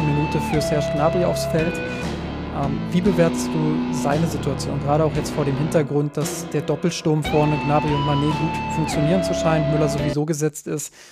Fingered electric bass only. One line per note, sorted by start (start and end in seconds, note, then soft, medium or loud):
0.00 0.49 D1 loud
0.53 1.54 C#1 medium
1.59 1.98 B0 loud
2.00 2.59 D1 medium
2.64 3.03 A1 loud
3.05 4.06 B0 loud
4.11 5.12 D1 loud
5.15 5.74 B0 medium
7.26 7.84 B0 loud
7.88 8.89 D1 loud
8.93 9.94 C#1 loud
9.98 10.13 B1 loud